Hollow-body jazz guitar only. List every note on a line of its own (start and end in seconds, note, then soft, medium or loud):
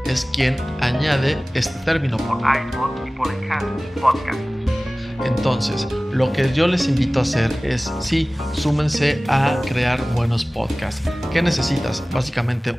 0.00 0.37 B4 medium
0.41 0.90 F5 loud
0.94 1.61 D#5 medium
1.67 2.50 F5 loud
2.55 3.04 D#5 loud
3.26 3.60 A#4 medium
3.61 3.78 G#4 medium
3.80 3.96 A4 medium
3.97 4.13 A#4 loud
4.15 4.32 A4 medium
4.33 4.67 G4 medium
4.67 4.84 C5 medium
4.86 5.20 C#5 medium
5.21 5.37 C5 medium
5.39 5.72 A#4 medium
5.73 5.90 G4 medium
5.91 6.12 G#4 medium
6.80 7.30 C#4 medium
6.80 7.29 C#5 medium
7.33 7.51 D#4 medium
7.33 7.50 D#5 loud
8.94 9.43 A#3 medium
8.94 9.43 A#4 loud
9.46 9.63 C4 medium
9.46 9.63 C5 loud
11.07 11.55 D#4 medium
11.07 11.55 D#5 medium
11.60 11.70 F4 medium
11.60 11.70 F5 loud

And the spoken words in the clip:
es quien añade este término. Por iPod y por Enhanced Podcast. Entonces, lo que yo les invito a hacer es, sí, súmense a crear buenos podcasts. ¿Qué necesitas? Básicamente